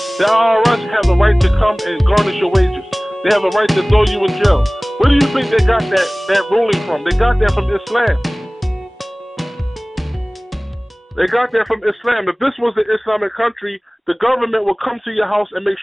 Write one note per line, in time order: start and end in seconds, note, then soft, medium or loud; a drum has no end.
0.00 0.24 C#5 loud
0.27 0.62 B4 loud
0.27 closed hi-hat medium
0.65 1.00 G#4 medium
0.65 snare loud
0.65 closed hi-hat medium
1.03 1.37 B1 medium
1.03 1.39 F4 medium
1.03 closed hi-hat medium
1.41 1.60 F#1 loud
1.41 1.75 C#5 medium
1.41 kick loud
1.41 closed hi-hat medium
1.79 2.13 A4 medium
1.79 closed hi-hat medium
2.00 kick medium
2.17 2.53 G#4 medium
2.17 snare loud
2.17 closed hi-hat medium
2.55 2.78 F#4 medium
2.55 kick loud
2.55 closed hi-hat medium
2.93 3.27 C#5 loud
2.93 closed hi-hat medium
3.30 3.67 A4 medium
3.30 closed hi-hat medium
3.52 closed hi-hat soft
3.69 4.05 G#4 loud
3.69 snare loud
3.69 closed hi-hat medium
3.90 4.05 A1 medium
3.90 kick medium
4.07 4.43 F#4 medium
4.07 closed hi-hat medium
4.28 snare soft
4.45 4.63 G#1 loud
4.45 4.81 D5 loud
4.45 kick loud
4.45 closed hi-hat medium
4.66 closed hi-hat soft
4.82 5.17 B4 medium
4.82 closed hi-hat medium
5.04 kick medium
5.21 5.55 G#4 loud
5.21 snare loud
5.21 closed hi-hat medium
5.42 snare soft
5.59 5.95 F#4 medium
5.59 kick medium
5.59 closed hi-hat medium
5.80 snare medium
5.97 6.31 D5 loud
5.97 open hi-hat medium
6.35 6.69 B4 loud
6.35 closed hi-hat medium
6.73 7.08 G#4 medium
6.73 snare loud
6.73 closed hi-hat medium
7.11 7.45 F#1 medium
7.11 7.47 F#4 medium
7.11 closed hi-hat medium
7.49 7.67 B1 loud
7.49 7.83 C#5 medium
7.49 kick loud
7.49 closed hi-hat medium
7.87 8.21 B4 medium
7.87 closed hi-hat medium
8.07 kick loud
8.24 8.61 A4 medium
8.24 snare loud
8.24 closed hi-hat medium
8.62 8.86 F#4 medium
8.62 kick loud
8.62 closed hi-hat medium
9.00 9.35 C#5 loud
9.00 closed hi-hat medium
9.38 9.75 B4 loud
9.38 snare loud
9.38 closed hi-hat medium
9.60 kick medium
9.76 10.13 A4 loud
9.76 closed hi-hat medium
9.97 10.13 D2 medium
9.97 snare loud
9.97 closed hi-hat medium
10.14 10.50 F#4 medium
10.14 kick medium
10.35 closed hi-hat medium
10.52 10.71 C#2 loud
10.52 10.89 C#5 loud
10.52 snare medium
10.52 closed hi-hat medium
10.73 kick medium
10.90 11.25 B4 medium
10.90 closed hi-hat medium
11.11 kick medium
11.28 11.63 G#4 loud
11.28 snare loud
11.28 closed hi-hat medium
11.49 snare soft
11.66 12.03 F4 medium
11.66 kick loud
11.66 closed hi-hat medium
11.88 snare medium
12.04 12.39 C#5 loud
12.04 closed hi-hat medium
12.42 12.79 G#4 medium
12.42 closed hi-hat medium
12.63 closed hi-hat soft
12.80 13.53 C#2 medium
12.80 13.17 B4 loud
12.80 snare loud
12.80 closed hi-hat medium
13.18 13.55 F4 loud
13.18 closed hi-hat medium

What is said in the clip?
the IRS have a right to come and garnish your wages. They have a right to throw you in jail. Where do you think they got that that ruling from? They got that from Islam. They got that from Islam. If this was an Islamic country, the government would come to your house and make